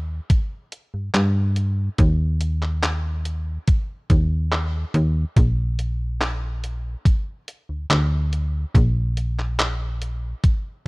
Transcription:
Already playing: D#2
0.30 kick, closed hi-hat
0.72 closed hi-hat
0.94 G2
1.14 G2, clap, closed hi-hat
1.56 closed hi-hat
1.98 D#2, kick, closed hi-hat
2.41 closed hi-hat
2.62 clap
2.83 clap, closed hi-hat
3.25 closed hi-hat
3.67 kick, closed hi-hat
4.10 D#2, kick, closed hi-hat
4.52 clap, closed hi-hat
4.94 D#2, closed hi-hat
5.36 A#1, kick, closed hi-hat
5.79 closed hi-hat
6.21 clap, closed hi-hat
6.64 closed hi-hat
7.06 kick, closed hi-hat
7.48 closed hi-hat
7.69 D2
7.90 D2, clap, closed hi-hat
8.33 closed hi-hat
8.74 A#1, kick, closed hi-hat
9.17 closed hi-hat
9.39 clap
9.59 clap, closed hi-hat
10.02 closed hi-hat
10.44 kick, closed hi-hat

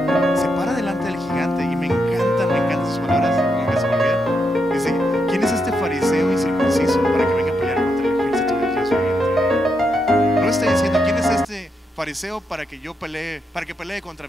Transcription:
Already playing: D#3 C4 F#4 D#5
0.08 F3 C#4 F4 C#5
0.15 D#5
0.22 C#5
0.38 F3
0.69 F3
1.00 F3
1.30 F3 C4 F4
1.60 F3
1.90 A#2 A#4
2.19 C5
2.50 F3 C#4 F4 C#5
3.09 A2 F3 C4 F4 F5
3.23 C#5
3.38 D#5
3.68 A#2 C#5
3.76 D#5
3.84 C#5
3.92 D#5
4.00 C#5
4.26 F3 A#3 C#4 C5
4.55 A#4
4.71 G#4
4.85 F3 A#3 C#4 A#4
5.00 C5
5.14 A#4
5.28 G#4
5.43 F#2 F#4
5.72 G#4
6.02 F#3 A#3 C#4 A#4
6.60 F2 G#3 B3 C#4 C#5
6.75 A#4
6.89 B4
7.05 G#4
7.19 F#2 A#4
7.62 F#4
7.76 A#3 C#4 G#4
8.04 A#4
8.19 G#4
8.33 A#3 C#4 F#4
8.48 F4
8.62 F#4
8.77 G#4
8.91 F#2 A#4
9.20 C5
9.37 D#5
9.50 A#3 D#4 C#5
9.65 D#5
9.79 F5
9.93 F#5
10.08 G#2 G#3 C4 D#4 F5
10.37 D#5
10.66 F2 C#5
10.95 D#5
11.24 G#3 C#4 G#4 F5

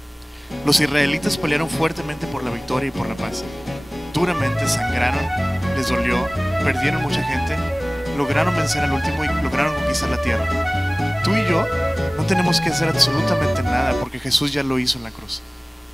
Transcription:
0.50 C#3 E3 G#3 B3 C#4 E4 G#4
0.74 C#3 E3 G#3 B3 C#4 E4 G#4
0.99 F#2 C#3 E3 F#3 A#3 C#4 E4 F#4 A#4
1.22 F#2 C#3 E3 F#3 A#3 C#4 E4 F#4 A#4
1.37 E3 A#3 C#4 F#4
1.47 C#3 E3 G#3 B3 C#4 E4 G#4
1.71 C#3 E3 G#3 B3 C#4 E4 G#4
1.96 E3 B3 D4 G#4 B4
2.21 E3 B3 D4 G#4 B4
2.34 B3 D4 G#4
2.45 C#3 E3 G#3 B3 C#4 E4 G#4
2.69 C#3 E3 G#3 B3 C#4 E4 G#4
2.94 F#2 C#3 E3 F#3 A#3 C#4 E4 F#4 A#4
3.18 F#2 C#3 E3 F#3 A#3 C#4 E4 F#4 A#4
3.31 E3 A#3 C#4 F#4
3.42 C#3 E3 G#3 B3 C#4 E4 G#4
3.66 C#3 E3 G#3 B3 C#4 E4 G#4
3.91 E3 B3 D4 G#4 B4
4.15 E3 B3 D4 G#4 B4
4.28 B3 D4 G#4 D5
4.38 A2 C#3 E3 G#3 A3 C#4 E4 G#4 A4 C#5
4.55 E5
4.64 C#3 E3 G#3 A3 C#4 E4 G#4 A4
4.79 F#5
4.87 E2 C#3 E3 G#3 A3 C#4 E4 G#4 A4
5.02 G#5
5.13 C#3 E3 G#3 A3 C#4 E4 G#4 A4 A5
5.28 F#5
5.36 F#2 C#3 E3 F#3 A#3 C#4 E4 F#4 A#4 E5
5.52 E5
5.62 C#3 E3 F#3 A#3 C#4 E4 F#4 A#4 C#5
5.85 C#2 C#3 E3 F#3 A#3 C#4 E4 F#4 A#4
6.10 C#3 E3 F#3 A#3 C#4 E4 F#4 A#4
6.26 E5
6.34 F#2 B2 F#3 A3 B3 D#4 F#4 A4 D#5
6.50 E5
6.59 B2 F#3 A3 B3 D#4 F#4 A4
6.75 F#5
6.84 B2 F#3 A3 B3 D#4 F#4 A4
7.00 G#5
7.09 B2 F#3 A3 B3 D#4 F#4 A4 A5
7.32 E2 E3 B3 D4 G#4 B4 G#5
7.49 E5
7.57 E3 B3 D4 G#4 B4
7.70 C#5
7.80 B1 E3 B3 D4 G#4 B4
8.05 E3 B3 D4 G#4 B4
8.22 D5
8.29 A2 C#3 E3 G#3 A3 C#4 E4 G#4 A4 C#5
8.46 E5
8.55 C#3 E3 G#3 A3 C#4 E4 G#4 A4
8.70 F#5
8.78 E2 C#3 E3 G#3 A3 C#4 E4 G#4 A4
8.93 G#5
9.03 C#3 E3 G#3 A3 C#4 E4 G#4 A4 A5
9.18 F#5
9.26 D2 D3 F3 A3 E4 A4 E5
9.43 E5
9.51 B1 D3 F3 A3 E4 A4 D5
9.76 C#2 D3 F3 A3 E4 A4
10.01 D2 D3 F3 A3 E4 A4
10.16 D5
10.25 E2 E3 B3 D4 G#4 B4 C#5
10.40 E5
10.50 E3 B3 D4 G#4 B4
10.64 F#5
10.73 F#2 E3 B3 D4 G#4 B4
10.89 G#5
10.98 G#2 E3 B3 D4 G#4 B4 F#5
11.14 E5
11.22 A2 C#3 E3 G#3 A3 C#4 E4 G#4 A4
11.36 A4
11.47 C#3 E3 G#3 A3 C#4 E4 G#4 A4
11.60 B4
11.71 E2 C#3 E3 G#3 A3 C#4 E4 G#4 A4
11.84 C#5
11.95 C#3 E3 G#3 A3 C#4 E4 G#4 A4 B4
12.09 A4
12.19 A2 C#3 E3 G#3 A3 C#4 E4 G#4 A4
12.35 G#5
12.43 C#3 E3 G#3 A3 C#4 E4 G#4 A4
12.68 C#3 E3 G#3 A3 C#4 E4 G#4 A4 F#5
12.82 E5
12.91 B2 C#3 E3 G#3 A3 C#4 E4 G#4 A4 C#5
13.06 A3 C#4 G#4 D5
13.16 A2 A3 D4 F#4 B4
13.30 D5
13.40 F#2 A3 D4 F#4 B4
13.54 E5
13.65 D2 A3 D4 F#4 B4 F#5
13.88 A1 A3 D4 F#4 B4 D5

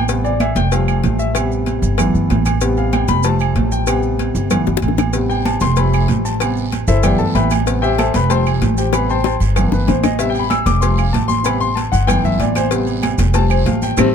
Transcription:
Already playing: A1
0.08 C3 G3 B3, cowbell, high conga, maracas
0.24 D5, high conga, low agogo, maracas
0.40 E5, cowbell, high conga, low agogo, claves, maracas
0.55 F1 G5, cowbell, high conga, maracas
0.72 F3 G3 A3 F5, cowbell, high conga, low agogo, maracas
0.88 high conga, low agogo, claves, maracas
1.04 A1, cowbell, high conga, maracas
1.19 E5, maracas
1.35 C3 G3 B3, cowbell, high conga, low agogo, claves, maracas
1.51 high conga, maracas
1.66 cowbell, high conga, low agogo, maracas
1.82 G1, high conga, low agogo, maracas
1.98 E3 A3 B3, cowbell, high conga, low conga, low agogo, claves, maracas
2.14 G1, high conga, maracas
2.30 A1, cowbell, high conga, low timbale, low agogo, maracas
2.46 cowbell, high conga, low agogo, claves, maracas
2.61 C3 G3 B3, cowbell, high conga, maracas
2.77 F5, high conga, low agogo, maracas
2.93 G5, cowbell, high conga, low agogo, claves, maracas
3.08 F1 B5, cowbell, high conga, maracas
3.23 F3 G3 A3 A5, cowbell, low agogo, maracas
3.39 high conga, low agogo, claves, maracas
3.55 A1, cowbell, high conga, low timbale, maracas
3.72 G5, maracas
3.87 C3 G3 B3, cowbell, high conga, low agogo, claves, maracas
4.03 high conga, maracas
4.19 cowbell, high conga, low agogo, maracas
4.35 G1, high conga, low agogo, maracas
4.50 E3 A3 B3, cowbell, high conga, low conga, low agogo, claves, maracas
4.66 G1, high bongo, high conga, maracas
4.77 high bongo
4.82 A1, cowbell, high conga, low agogo, maracas
4.88 low bongo
4.98 cowbell, low bongo, high conga, low agogo, claves, maracas
5.13 C3 G3 B3, cowbell, high conga, long guiro, maracas
5.30 G5, high conga, low agogo, maracas
5.45 A5, cowbell, high conga, low agogo, short guiro, claves, maracas
5.60 F1 C6, cowbell, high conga, short guiro, maracas
5.76 F3 G3 A3 B5, cowbell, high conga, low agogo, long guiro, maracas
5.93 high conga, low agogo, claves, maracas
6.08 A1, cowbell, high conga, short guiro, maracas
6.25 A5, short guiro, maracas
6.40 C3 G3 B3, cowbell, high conga, low agogo, long guiro, claves, maracas
6.57 high conga, maracas
6.72 cowbell, high conga, low agogo, short guiro, maracas
6.87 G1 E4 A4 C5 E5, low agogo, short guiro, maracas
7.03 E3 A3 B3 G4 D5 E5 G5, cowbell, high conga, low conga, low agogo, long guiro, claves, maracas
7.18 G1 A4 A5, high conga, low conga, maracas
7.35 A1 B4 E5 G5 B5, cowbell, high conga, low agogo, short guiro, maracas
7.50 cowbell, high conga, low agogo, short guiro, claves, maracas
7.66 C3 G3 B3, cowbell, high conga, long guiro, maracas
7.82 G4 C5 E5 G5, low agogo, maracas
7.98 A4 C5 E5 A5, cowbell, high conga, low agogo, short guiro, claves, maracas
8.14 F1 B4 B5, cowbell, high conga, short guiro, maracas
8.29 F3 G3 A3 C5 G5 A5 C6, cowbell, high conga, low agogo, long guiro, maracas
8.46 high conga, low agogo, claves, maracas
8.62 A1, cowbell, high conga, short guiro, maracas
8.77 G4 C5 G5, short guiro, maracas
8.93 C3 G3 B3 B4 B5, cowbell, high bongo, low agogo, long guiro, claves, maracas
9.10 C5 G5 A5 C6, high conga, maracas
9.24 C5 G5 A5 C6, cowbell, high bongo, high conga, low agogo, short guiro, maracas
9.40 G1, high conga, low agogo, short guiro, maracas
9.56 E3 A3 B3, cowbell, high conga, low conga, low agogo, long guiro, claves, maracas
9.69 G1 A#4, low bongo, high conga
9.73 B4, maracas
9.87 A1 C5, cowbell, low bongo, high conga, low agogo, short guiro, maracas
10.03 D#5, cowbell, low bongo, high conga, low agogo, short guiro, claves, maracas
10.19 C3 G3 B3 E5, cowbell, long guiro, maracas
10.30 G5
10.35 high conga, low agogo, maracas
10.39 B5
10.50 E6, cowbell, high conga, low agogo, short guiro, claves, maracas
10.66 F1 D6, cowbell, high conga, short guiro, maracas
10.80 F3 G3 A3 C6, cowbell, high conga, low agogo, long guiro, maracas
10.98 F5, high conga, low agogo, claves, maracas
11.13 A1 A5, cowbell, high conga, short guiro, maracas
11.28 C6, high conga, short guiro, maracas
11.44 C3 G3 B3 B5, cowbell, high conga, low agogo, long guiro, claves, maracas
11.61 C6, high conga, maracas
11.75 A5, cowbell, high conga, low agogo, short guiro, maracas
11.92 G1 F#5, high conga, low agogo, short guiro, maracas
12.07 E3 A3 B3 G5, cowbell, high conga, low conga, low agogo, long guiro, claves, maracas
12.24 G1 E5, high conga, low conga, maracas
12.38 A1 D5, cowbell, high conga, low agogo, short guiro, maracas
12.55 C5, cowbell, high conga, low agogo, short guiro, claves, maracas
12.71 C3 G3 B3, cowbell, high conga, long guiro, maracas
12.87 low agogo, maracas
13.02 cowbell, high conga, low agogo, short guiro, claves, maracas
13.18 F1, cowbell, high conga, short guiro, maracas
13.34 F3 G3 A3 A5, cowbell, high conga, low agogo, long guiro, maracas
13.50 C5, high conga, low agogo, claves, maracas
13.65 A1 F5, cowbell, high conga, short guiro, maracas
13.82 G5, high conga, short guiro, maracas
13.97 A1 G3 A3 C4, cowbell, high conga, high timbale, long guiro, claves, maracas

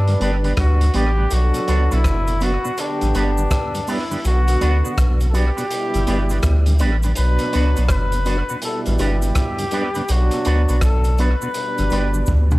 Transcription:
Already playing: G2 G3 D4 B4
0.07 G2 D3, closed hi-hat
0.20 G1 G3 B3 D4 G4 B4, closed hi-hat
0.43 G2 D3 B3 D4 G4 B4, closed hi-hat
0.57 D2 F#4, kick, cross-stick, closed hi-hat
0.80 G2 D3, closed hi-hat
0.94 A1 G3 B3 D4 G4 B4, closed hi-hat
1.17 G2 D3 B3 D4 G4 B4
1.30 B1 F#3 D4 F#4 A4, closed hi-hat, cabasa
1.54 B2, closed hi-hat, cabasa
1.68 C#2 F#3 B3 D4 F#4 B4, closed hi-hat, cabasa
1.91 B1 B2 B3 D4 E4 F#4 B4, closed hi-hat, cabasa
2.04 F#1, kick, cross-stick, closed hi-hat, cabasa
2.27 B2, closed hi-hat, cabasa
2.41 F#3 B3 D4 F#4 B4, closed hi-hat, cabasa
2.64 B2 B3 D4 F#4 B4, cabasa
2.76 D3 B3 D4 G4, closed hi-hat, cabasa
3.01 A1 G2 D3, closed hi-hat, cabasa
3.14 G1 G3 B3 D4 G4 B4, closed hi-hat, cabasa
3.38 G2 D3, cabasa
3.51 kick, cross-stick, closed hi-hat, cabasa
3.75 G2 D3, closed hi-hat, cabasa
3.87 G3 B3 D4 E4 G4 B4, open hi-hat, cabasa
4.11 G2 D3 B3 D4 G4 B4, cabasa
4.23 B1 D3 B3 F#4, closed hi-hat, cabasa
4.27 F#4
4.47 B2, closed hi-hat, cabasa
4.61 D2 F#3 B3 D4 F#4 B4, closed hi-hat, cabasa
4.84 B2 B3 D4 F#4 B4, cabasa
4.98 B1, kick, cross-stick, closed hi-hat, cabasa
5.20 B2, closed hi-hat, cabasa
5.30 F#3 B3 D4 F#4 A4
5.34 D4 G4 B4, closed hi-hat, cabasa
5.57 B2 B3 D4 F#4 B4, closed hi-hat, cabasa
5.71 B2 G3 E4, closed hi-hat, cabasa
5.94 G1 G2 D3, closed hi-hat, cabasa
6.07 G1 G3 B3 D4 G4 B4, closed hi-hat, cabasa
6.29 G2 D3 B3 D4 G4 B4, closed hi-hat, cabasa
6.43 D2, kick, cross-stick, closed hi-hat, cabasa
6.66 G2 D3, closed hi-hat, cabasa
6.79 A1 G3 B3 D4 G4 B4, closed hi-hat, cabasa
7.03 G2 D3 B3 D4 G4 B4, closed hi-hat, cabasa
7.15 B1 B2 F#3 D4 B4, closed hi-hat, cabasa
7.39 B2, closed hi-hat, cabasa
7.53 C#2 F#3 B3 D4 F#4 B4, closed hi-hat, cabasa
7.76 B1 B2 B3 D4 F#4 B4, closed hi-hat, cabasa
7.89 F#1 B4, kick, cross-stick, closed hi-hat, cabasa
8.12 B2, closed hi-hat, cabasa
8.25 F#3 B3 D4 F#4 B4, closed hi-hat, cabasa
8.49 B2 B3 D4 F#4 B4, cabasa
8.61 B2 G3 E4 A4, closed hi-hat, cabasa
8.86 A1 G2 D3, closed hi-hat, cabasa
8.99 G1 G3 B3 D4 G4 B4, closed hi-hat, cabasa
9.22 G2 D3, closed hi-hat, cabasa
9.35 kick, cross-stick, closed hi-hat, cabasa
9.58 G2 D3, closed hi-hat, cabasa
9.71 G3 B3 D4 G4 B4, closed hi-hat, cabasa
9.95 G2 D3 B3 D4 G4 B4, closed hi-hat, cabasa
10.08 B1 B2 F#3 D4 F#4, closed hi-hat, cabasa
10.31 B2, closed hi-hat, cabasa
10.45 D2 F#3 B3 D4 F#4 B4, closed hi-hat, cabasa
10.69 B1 B2 B3 D4 F#4 B4, closed hi-hat, cabasa
10.81 B1 A4, kick, cross-stick, closed hi-hat, cabasa
11.04 B2, closed hi-hat, cabasa
11.18 F#3 B3 D4 F#4 B4, closed hi-hat, cabasa
11.42 B2 B3 D4 F#4 B4, cabasa
11.54 B2 G3 D4, closed hi-hat, cabasa
11.78 G1 G2 D3, closed hi-hat, cabasa
11.90 G1 G3 B3 D4 G4 B4, closed hi-hat, cabasa
12.14 G2 D3, cabasa
12.26 D2, kick, high tom, cabasa
12.51 G2 D3, mid tom, cabasa

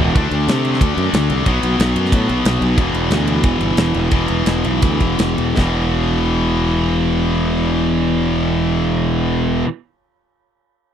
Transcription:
0.00 E1 E2 B2 E3 E4 B4 F#5 G5
0.15 D2 D3 A3 D4, kick, ride
0.31 D2, ride
0.48 C3, snare, ride
0.65 ride
0.74 snare
0.81 D2, kick, ride
0.97 F#2, ride
1.13 D2, snare, ride
1.30 C2, ride
1.46 B1 B2 F#3 B3, kick, ride
1.63 B1, ride
1.79 B1, snare, ride
1.96 F#2, ride
2.05 snare
2.12 A2, kick, ride
2.29 B1, ride
2.45 B1, snare, ride
2.61 B1, ride
2.76 E1 E2 B2 E3, kick, ride
2.94 E1, ride
3.11 D2, snare, ride
3.27 ride
3.43 E1, kick, ride
3.61 G1, ride
3.77 E1, snare, ride
3.94 E1, ride
4.11 E1 E2 B2 E3, kick, ride
4.28 E1, ride
4.46 E1, snare, ride
4.64 B1, ride
4.82 D2, kick, ride
5.00 E1, kick, ride
5.19 E1, snare, ride
5.38 E1, ride
5.56 E1 E2 B2 E3, kick, snare

